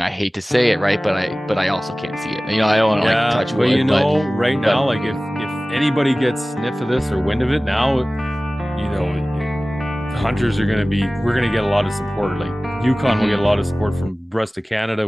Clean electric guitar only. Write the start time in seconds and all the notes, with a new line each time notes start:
0.51 D3
0.92 F3
1.31 D3
1.73 A3
2.13 D4
2.53 A3
2.94 D3
3.34 F3
3.75 G2
4.15 G3
4.55 D3
4.95 A#3
5.36 D4
5.76 A#3
6.16 D3
6.57 G3
6.97 D3
7.78 A3
8.19 D4
8.60 F3
9.00 D3
9.41 A3
9.80 D4
10.21 G2
11.02 A#3
11.42 D4
11.83 G3
12.23 D3
12.64 A#3
13.05 D4
13.45 F2